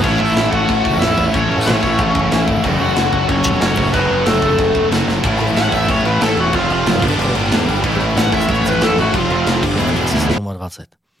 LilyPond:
<<
  \new Staff \with { instrumentName = "Lead electric guitar" } { \time 4/4 \key fis \minor \tempo 4 = 185 <cis' cis''>8 <e' e''>4 <fis' fis''>4. <e' e''>4 | <cis' cis''>4 <cis' cis''>2~ <cis' cis''>8 r8 | r8 <fis' fis''>4 <fis' fis''>8 <cis' cis''>4 <cis' cis''>4 | <b b'>4 <a a'>2 r4 |
\key a \mixolydian r4 fis''8 e''8 cis''8 b'8 a'8 fis'8 | f'8 f'4 r2 r8 | r4 fis''8 e''8 cis''8 b'8 a'8 fis'8 | f'8 f'4 r2 r8 | }
  \new Staff \with { instrumentName = "Distorted electric guitar" } { \time 4/4 \key fis \minor <a cis' e' a'>4. <a cis' e' a'>2~ <a cis' e' a'>8 | <a cis' e' a'>4. <a cis' e' a'>2~ <a cis' e' a'>8 | <fis cis' fis' a'>4. <fis cis' fis' a'>2~ <fis cis' fis' a'>8 | <fis cis' fis' a'>4. <fis cis' fis' a'>2~ <fis cis' fis' a'>8 |
\key a \mixolydian <a, e a cis' e'>1 | <f a c' f'>4. <g, d g b d'>2~ <g, d g b d'>8 | <a, e a cis' e'>1 | <f a c' f'>4. r8 <e b e' gis'>2 | }
  \new Staff \with { instrumentName = "Distorted electric guitar" } { \clef bass \time 4/4 \key fis \minor <a, e a>1 | <a, e a>1 | <fis, cis fis>1 | <fis, cis fis>1 |
\key a \mixolydian <a, e a>8 <a, e a>8 <a, e a>8 <a, e a>8 <a, e a>8 <a, e a>8 <a, e a>8 <a, e a>8 | <f, c f>8 <f, c f>8 <f, c f>8 <g, d g>8 <g, d g>8 <g, d g>8 <g, d g>8 <g, d g>8 | <a, e a>8 <a, e a>8 <a, e a>8 <a, e a>8 <a, e a>8 <a, e a>8 <a, e a>8 <a, e a>8 | <f, c f>8 <f, c f>8 <f, c f>8 <g, d g>8 <e, b, e>8 <e, b, e>8 <e, b, e>8 <e, b, e>8 | }
  \new Staff \with { instrumentName = "Overdriven electric guitar" } { \clef bass \time 4/4 \key fis \minor <a, e a>1 | <a, e a>1 | <fis, cis fis>1 | <fis, cis fis>1 |
\key a \mixolydian <a, e a>8 <a, e a>8 <a, e a>8 <a, e a>8 <a, e a>8 <a, e a>8 <a, e a>8 <a, e a>8 | <f, c f>8 <f, c f>8 <f, c f>8 <g, d g>8 <g, d g>8 <g, d g>8 <g, d g>8 <g, d g>8 | <a, e a>8 <a, e a>8 <a, e a>8 <a, e a>8 <a, e a>8 <a, e a>8 <a, e a>8 <a, e a>8 | <f, c f>8 <f, c f>8 <f, c f>8 <g, d g>8 <e, b, e>8 <e, b, e>8 <e, b, e>8 <e, b, e>8 | }
  \new Staff \with { instrumentName = "Picked electric bass" } { \clef bass \time 4/4 \key fis \minor a,,8 a,,8 a,,8 a,,8 a,,8 fis,,8 a,,8 a,,8 | a,,8 a,,8 a,,8 a,,8 a,,8 fis,,8 a,,8 gis,,8 | fis,,8 fis,,8 fis,,8 fis,,8 fis,,8 e,,8 fis,,8 fis,,8 | fis,,8 fis,,8 fis,,8 fis,,8 fis,,8 e,,8 fis,,8 fis,,8 |
\key a \mixolydian a,,4 a,,8 a,,8 a,,8 a,,8 a,,8 e,,8 | f,,8 f,,8 f,,8 g,,8 g,,8 g,,8 e,8 g,,8 | a,,4 a,,8 a,,8 a,,8 a,,8 a,,8 a,,8 | f,,8 f,,8 f,,8 g,,8 e,,8 e,,8 d,8 e,,8 | }
  \new DrumStaff \with { instrumentName = "Drums" } \drummode { \time 4/4 <cymc bd>4 <cymc sn>8 bd8 <cymc bd>8 bd8 <cymc sn>8 bd8 | <cymc bd>4 <cymc sn>8 bd8 <cymc bd>8 bd8 <cymc sn>8 bd8 | <cymc bd>4 <cymc sn>8 bd8 <cymc bd>8 bd8 <cymc sn>8 bd8 | <cymc bd>4 <cymc sn>8 bd8 <cymc bd>8 bd8 <cymc sn>8 sn8 |
<cymc bd>8 cymc8 <cymc sn>8 <cymc bd>8 <cymc bd>8 cymc8 <cymc sn>8 cymc8 | <cymc bd>8 cymc8 <cymc sn>8 <cymc bd>8 cymc8 cymc8 <cymc sn>8 cymc8 | <cymc bd>8 cymc8 <cymc sn>8 <cymc bd>8 <cymc bd>8 cymc8 <cymc sn>8 cymc8 | <cymc bd>8 cymc8 <cymc sn>8 <cymc bd>8 cymc8 cymc8 sn8 sn8 | }
>>